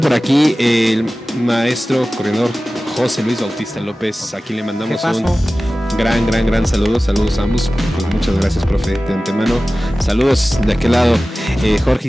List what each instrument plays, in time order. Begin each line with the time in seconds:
Already playing: ambient pad E2 E3 F#4 G4, clean electric guitar B4, riser
0.03 snare, closed hi-hat
0.24 ambient pad D2 D3 E4, snare
0.45 snare, closed hi-hat
0.66 snare
0.87 snare, closed hi-hat
1.08 snare
1.29 snare, closed hi-hat
1.50 snare
1.70 snare, closed hi-hat
1.91 ambient pad D#2 D#3 B3, clean electric guitar F#4, snare
2.03 snare
2.12 snare, closed hi-hat
2.24 snare
2.33 snare
2.45 snare
2.54 clean electric guitar D#4, snare, closed hi-hat
2.66 snare
2.75 snare
2.87 snare
2.96 snare, closed hi-hat
3.08 snare
3.17 clean electric guitar D#4, snare
3.29 snare
3.38 snare, closed hi-hat
3.50 snare
3.59 ambient pad B3
4.43 swell
4.85 high tom
4.97 high tom
5.18 mid tom
5.27 wobble bass E1, ambient pad E3 G3 E4 B4, kick, crash, sub drop
5.48 brass ensemble G3 B3 E4, kick, closed hi-hat
5.60 finger snap
5.90 closed hi-hat
6.11 wobble bass E1, snare, clap
6.32 closed hi-hat
6.44 brass ensemble G3 B3 E4
6.53 wobble bass E1
6.65 kick
6.74 closed hi-hat
6.86 finger snap
6.95 kick
7.16 wobble bass E1, brass ensemble G3 B3 E4, kick, closed hi-hat
7.27 finger snap
7.48 wobble bass E1
7.58 closed hi-hat
7.79 snare, clap
7.90 wobble bass E2
8.00 closed hi-hat
8.11 wobble bass E1, finger snap
8.21 snare
8.32 wobble bass E2
8.42 kick, closed hi-hat
8.63 wobble bass E1, ambient pad E5, kick
8.84 brass ensemble G3 B3 E4, kick, closed hi-hat
8.95 finger snap
9.26 closed hi-hat
9.47 wobble bass E1, snare, clap
9.68 closed hi-hat
9.79 brass ensemble G3 B3 E4
9.89 wobble bass E1
10.00 kick
10.10 closed hi-hat
10.21 finger snap
10.31 kick
10.52 wobble bass E1, brass ensemble G3 B3 E4, kick, closed hi-hat
10.63 finger snap
10.84 wobble bass E2
10.94 closed hi-hat
11.15 snare, clap
11.36 brass ensemble G3 B3 E4, closed hi-hat
11.47 wobble bass B1, finger snap
11.57 snare
11.68 wobble bass E1, brass ensemble G3 B3 E4
11.77 wobble bass B1, kick, closed hi-hat